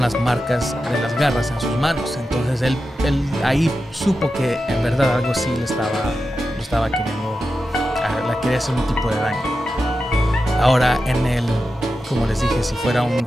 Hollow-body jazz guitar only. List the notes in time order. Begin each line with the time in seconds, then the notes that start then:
Already playing: E3 G3 C#4 E4 A4
0.26 E3 G3 C#4 E4 A4
0.61 D3 A3 C4 F#4 A4
0.94 D3 A3 C4 F#4 A4
1.28 D3 A3 C4 F#4 A4
1.62 D3 A3 C4 F#4 A4
1.96 D3 A3 C4 F#4 A4
2.30 D3 A3 C4 F#4 A4
2.65 D3 A3 C4 F#4 A4
2.98 D3 A3 C4 F#4 A4
3.32 E3 G3 C#4 E4 A4
3.66 E3 G3 C#4 E4 A4
4.00 E3 G3 C#4 E4 A4
4.34 E3 G3 C#4 E4 A4
4.69 E3 G3 C#4 E4 A4
5.01 E3 G3 C#4 E4 A4
5.36 E3 G3 C#4 E4 A4
5.69 E3 G3 C#4 E4 A4
6.04 E3 B3 D4 G#4
6.37 E3 B3 D4 G#4
6.72 E3 B3 D4 G#4
7.05 E3 B3 D4 G#4
7.41 E3 B3 D4 G#4
7.75 E3 B3 D4 G#4
8.09 E3 B3 D4 G#4
8.43 E3 B3 D4 G#4
8.77 E3 B3 D4 G#4
9.10 E3 B3 D4 G#4
9.44 E3 B3 D4 G#4
9.78 E3 B3 D4 G#4
10.12 E3 G3 C#4 E4 A4
10.46 E3 G3 C#4 E4 A4
10.80 E3 G3 C#4 E4 A4
11.14 E3 G3 C#4 E4 A4
11.48 E3 G3 C#4 E4 A4
11.81 E3 G3 C#4 E4 A4
12.15 E3 G3 C#4 E4 A4
12.50 E3 G3 C#4 E4 A4
12.83 D3 A3 C4 F#4 A4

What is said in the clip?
las marcas de las garras en sus manos. Entonces él, él ahí supo que en verdad algo sí le estaba, estaba queriendo, le quería hacer un tipo de daño. Ahora, en el, como les dije, si fuera un